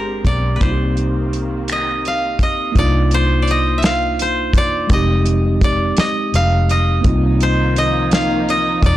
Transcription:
0.00 0.22 G1 medium
0.00 0.56 G#3 medium
0.00 0.59 G#3 medium
0.00 0.57 C4 soft
0.00 2.71 C4 medium
0.00 0.58 D4 soft
0.00 0.59 G4 medium
0.00 0.60 G4 medium
0.00 0.62 A#4 medium
0.00 0.62 C5 medium
0.00 0.26 D5 medium
0.25 0.58 B1 medium
0.25 1.78 D5 medium
0.25 kick medium
0.25 closed hi-hat soft
0.56 2.70 A#3 soft
0.56 0.68 B4 soft
0.60 2.72 C2 medium
0.60 2.73 D#3 medium
0.60 2.73 A#3 medium
0.60 2.71 C4 soft
0.60 2.72 D#4 medium
0.60 2.36 C5 medium
0.60 kick medium
0.60 closed hi-hat medium
0.65 0.70 F4 soft
0.71 2.77 G4 medium
0.97 closed hi-hat soft
1.33 closed hi-hat soft
1.68 finger snap medium
1.68 closed hi-hat medium
1.72 2.42 D#5 medium
2.05 3.52 F5 medium
2.05 closed hi-hat soft
2.39 2.85 D#5 medium
2.39 kick medium
2.39 closed hi-hat soft
2.72 4.54 C2 medium
2.72 4.84 A#3 medium
2.72 4.85 D4 medium
2.72 kick loud
2.72 closed hi-hat medium
2.77 4.87 D#4 medium
2.77 4.88 F4 medium
2.77 3.42 D5 medium
3.11 4.21 C5 medium
3.11 closed hi-hat soft
3.42 3.57 D5 medium
3.47 3.84 D#5 medium
3.47 closed hi-hat soft
3.78 3.91 E5 medium
3.82 5.30 F5 medium
3.82 snare loud
3.82 closed hi-hat medium
4.19 5.93 C5 medium
4.19 closed hi-hat medium
4.53 4.86 E1 medium
4.53 kick medium
4.53 closed hi-hat medium
4.58 4.99 D5 medium
4.87 5.93 F1 loud
4.87 6.99 G#3 medium
4.87 7.00 C4 medium
4.87 kick medium
4.87 closed hi-hat medium
4.92 7.01 D#4 medium
4.92 7.02 G4 medium
4.92 5.70 D#5 medium
5.26 closed hi-hat medium
5.61 6.05 D5 medium
5.61 kick medium
5.61 closed hi-hat soft
5.97 6.70 D#5 medium
5.97 muted fingered electric bass stroke soft
5.97 snare loud
5.97 closed hi-hat medium
6.34 7.01 F1 medium
6.34 7.80 F5 medium
6.34 closed hi-hat soft
6.69 7.78 D#5 medium
6.69 closed hi-hat medium
7.01 8.96 D#3 medium
7.01 8.96 F3 medium
7.01 8.96 A#3 medium
7.01 8.96 C4 medium
7.01 8.96 D#4 medium
7.01 kick loud
7.01 closed hi-hat medium
7.05 8.79 C2 loud
7.05 8.96 D#4 medium
7.05 8.96 F4 medium
7.40 8.96 C5 medium
7.40 closed hi-hat soft
7.76 8.50 D#5 medium
7.76 closed hi-hat soft
8.11 8.96 F5 medium
8.11 snare loud
8.11 closed hi-hat medium
8.49 8.92 D#5 medium
8.49 closed hi-hat soft
8.83 8.96 E1 loud
8.83 8.96 D5 medium
8.83 kick medium
8.83 closed hi-hat medium

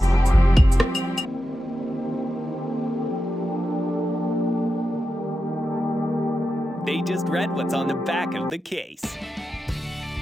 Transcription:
0.00 0.33 F1 medium
0.00 1.24 F3 medium
0.00 1.22 G3 medium
0.00 1.24 C4 medium
0.00 1.22 G4 loud
0.00 shaker soft
0.26 shaker medium
0.33 0.55 F1 medium
0.57 0.80 F1 medium
0.57 kick loud
0.57 claves medium
0.72 shaker medium
0.80 cross-stick loud
0.95 claves medium
0.95 shaker soft
1.18 claves medium
1.18 shaker medium
1.25 3.07 D#3 medium
1.25 6.71 A#3 medium
1.25 3.07 C4 medium
1.25 4.89 G4 medium
1.25 8.50 A4 medium
1.25 downlifter medium
3.09 4.91 F3 medium
3.09 4.91 D4 medium
4.93 6.74 D#3 medium
4.93 6.74 G3 medium
4.93 6.74 G4 medium
6.77 8.50 F3 medium
6.77 8.50 G3 medium
6.77 8.50 C4 medium
6.77 8.50 G4 medium

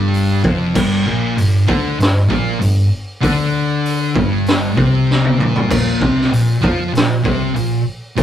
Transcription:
0.00 0.40 G1 medium
0.00 0.43 G2 medium
0.00 0.43 G3 loud
0.14 open hi-hat medium
0.44 0.73 F1 medium
0.44 0.74 F2 loud
0.44 0.75 F3 loud
0.44 kick loud
0.75 1.04 G1 medium
0.75 1.05 G2 medium
0.75 1.05 G3 loud
0.75 kick loud
0.75 crash loud
1.06 1.36 A#1 medium
1.06 1.36 A#2 medium
1.06 1.37 A#3 loud
1.37 1.66 G1 medium
1.37 1.62 G2 medium
1.37 open hi-hat medium
1.67 1.97 D2 loud
1.67 1.97 D3 medium
1.67 1.98 D4 loud
1.67 kick loud
1.98 2.28 G1 medium
1.98 2.23 G2 medium
1.98 open hi-hat medium
2.02 snare loud
2.29 2.59 A#1 loud
2.29 2.59 A#2 loud
2.29 2.60 A#3 loud
2.29 kick medium
2.60 2.90 G1 medium
2.60 2.85 G2 medium
2.60 open hi-hat medium
3.21 4.12 D2 medium
3.21 4.14 D3 medium
3.21 4.14 D4 loud
3.21 kick loud
3.21 open hi-hat medium
3.85 open hi-hat medium
4.15 4.73 G1 loud
4.15 4.76 G2 medium
4.15 4.76 G3 loud
4.15 kick loud
4.46 snare loud
4.46 open hi-hat medium
4.77 5.35 C2 medium
4.77 5.38 C3 medium
4.77 5.38 C4 medium
4.77 kick loud
5.10 snare medium
5.24 high tom medium
5.39 5.68 A#1 medium
5.39 5.68 A#2 medium
5.39 5.69 A#3 medium
5.39 mid tom medium
5.56 floor tom medium
5.70 5.99 A#1 loud
5.70 6.00 A#2 medium
5.70 6.00 A#3 loud
5.70 kick loud
5.70 crash loud
6.01 6.30 C2 loud
6.01 6.31 C3 loud
6.01 6.31 C4 loud
6.01 kick loud
6.21 snare soft
6.32 6.61 A#1 medium
6.32 6.57 A#2 medium
6.32 open hi-hat medium
6.61 6.92 F2 loud
6.61 6.92 F3 medium
6.61 6.92 F4 loud
6.61 kick loud
6.92 7.23 A#1 medium
6.92 7.18 A#2 medium
6.92 open hi-hat medium
6.97 snare loud
7.23 7.54 C2 medium
7.23 7.54 C3 medium
7.23 7.54 C4 loud
7.23 kick loud
7.56 7.84 A#1 medium
7.56 7.80 A#2 medium
7.56 open hi-hat medium
8.17 8.22 C2 medium
8.17 8.22 C3 medium
8.17 8.22 C4 loud
8.17 kick loud
8.17 open hi-hat medium

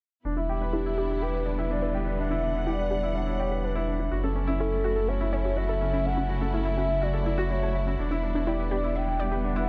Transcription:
0.25 4.10 E1 medium
0.25 4.08 D3 medium
0.25 4.08 G3 medium
0.25 4.08 B3 medium
0.25 0.32 D4 medium
0.25 2.16 E4 medium
0.37 0.44 D4 medium
0.37 0.48 E4 medium
0.49 0.56 G4 medium
0.61 0.66 D4 medium
0.61 0.73 B4 medium
0.73 0.80 D4 medium
0.73 0.81 E4 medium
0.73 1.23 G4 medium
0.86 0.93 E4 medium
0.98 1.05 D4 medium
0.98 1.05 G4 medium
1.10 1.21 E4 medium
1.21 1.29 G4 medium
1.21 1.72 B4 medium
1.21 1.27 E5 medium
1.34 1.45 B4 medium
1.46 1.53 D4 medium
1.46 1.49 D5 medium
1.58 1.65 E4 medium
1.58 1.63 G4 medium
1.70 1.77 D4 medium
1.70 2.21 D5 medium
1.82 1.94 E4 medium
1.82 1.87 B4 medium
1.94 2.01 G4 medium
2.06 2.11 D4 medium
2.06 2.18 B4 medium
2.19 2.26 D4 medium
2.19 2.69 E5 loud
2.19 4.10 F#5 medium
2.30 2.38 D4 medium
2.30 2.38 E4 medium
2.43 2.50 D4 medium
2.55 2.60 D4 medium
2.55 2.66 E4 medium
2.67 2.74 E4 medium
2.67 2.74 G4 medium
2.67 3.16 D5 medium
2.79 2.90 B4 medium
2.91 2.98 D4 medium
2.91 2.98 G4 medium
3.03 3.10 E4 medium
3.15 3.22 D4 medium
3.15 3.65 C#5 medium
3.15 3.20 E5 medium
3.27 3.39 E4 medium
3.39 3.46 G4 medium
3.39 3.42 D5 medium
3.51 3.57 G4 medium
3.51 3.63 B4 medium
3.64 3.71 D4 medium
3.64 4.00 B4 medium
3.75 3.82 E4 medium
3.75 3.81 B4 medium
3.87 3.94 D4 medium
4.00 4.05 D4 medium
4.00 4.11 E4 medium
4.11 7.96 F#1 medium
4.11 7.95 C#3 medium
4.11 7.95 F#3 medium
4.11 7.95 A3 medium
4.11 9.69 E4 medium
4.11 4.19 F#4 medium
4.24 4.32 C#4 medium
4.24 4.35 A4 medium
4.36 4.43 C#4 medium
4.47 4.53 C#4 medium
4.47 4.55 E4 medium
4.60 4.67 C#4 medium
4.60 4.68 E4 medium
4.60 5.09 A4 medium
4.72 4.84 E4 medium
4.84 4.91 F#4 medium
4.84 4.92 F#4 medium
4.96 5.08 A4 medium
5.08 5.16 C#4 medium
5.08 5.58 C#5 medium
5.08 5.14 E5 medium
5.21 5.28 E4 medium
5.33 5.40 C#4 medium
5.33 5.36 C#5 loud
5.45 5.57 E4 medium
5.45 5.50 F#4 medium
5.57 5.64 F#4 medium
5.57 6.07 E5 medium
5.69 5.80 A4 medium
5.69 5.74 A4 medium
5.81 5.88 C#4 medium
5.93 5.99 C#4 medium
5.93 6.00 E4 medium
6.05 6.12 C#4 medium
6.05 6.56 F#5 loud
6.17 6.25 C#4 medium
6.17 6.29 E4 medium
6.29 6.36 F#4 medium
6.41 6.47 C#4 medium
6.41 6.53 A4 medium
6.53 6.60 C#4 medium
6.53 6.62 E4 medium
6.53 7.04 E5 loud
6.65 6.72 E4 medium
6.77 6.84 C#4 medium
6.77 6.86 F#4 medium
6.89 7.01 E4 medium
7.01 7.09 F#4 medium
7.01 7.52 D5 medium
7.01 7.07 E5 medium
7.13 7.25 A4 medium
7.26 7.38 E4 medium
7.26 7.31 E4 medium
7.38 7.45 F#4 medium
7.38 7.44 F#4 medium
7.51 7.58 F#4 medium
7.51 7.87 C#5 medium
7.62 7.66 A4 medium
7.62 7.70 C#5 medium
7.75 7.82 E5 medium
7.87 7.90 C#4 medium
7.87 7.98 F#4 medium
7.99 9.69 E1 medium
7.99 9.69 D3 medium
7.99 9.69 G3 medium
7.99 9.69 B3 medium
7.99 8.06 D4 medium
8.11 8.19 D4 medium
8.11 8.18 E4 medium
8.23 8.30 D4 medium
8.35 8.40 D4 medium
8.35 8.47 E4 medium
8.47 8.55 E4 medium
8.47 8.55 G4 medium
8.47 8.97 D5 medium
8.60 8.71 B4 medium
8.71 8.78 D4 medium
8.71 8.79 G4 medium
8.84 8.91 E4 medium
8.95 9.03 D4 medium
8.95 9.01 E5 medium
8.95 9.46 G5 loud
9.08 9.19 E4 medium
9.20 9.27 G4 medium
9.20 9.23 D5 medium
9.32 9.37 G4 medium
9.32 9.43 B4 medium
9.44 9.51 D4 medium
9.44 9.69 F#5 medium
9.56 9.63 E4 medium
9.56 9.61 B4 medium

